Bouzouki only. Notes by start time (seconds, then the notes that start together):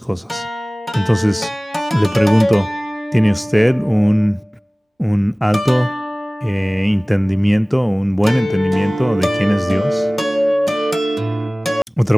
0.30 A#3
0.87 A#3
0.94 A3
1.42 C#4
1.74 D4
1.91 E4
2.05 D4
2.15 C#4
2.27 D4
2.40 C#4
2.53 D4
5.54 D5
5.68 D4
8.27 A4
9.23 D5
10.18 C#5
10.68 D5
10.92 E5
11.66 C#5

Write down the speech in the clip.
cosas. Entonces, le pregunto, ¿Tiene usted un, un alto eh, entendimiento, un buen entendimiento de quién es Dios? Otra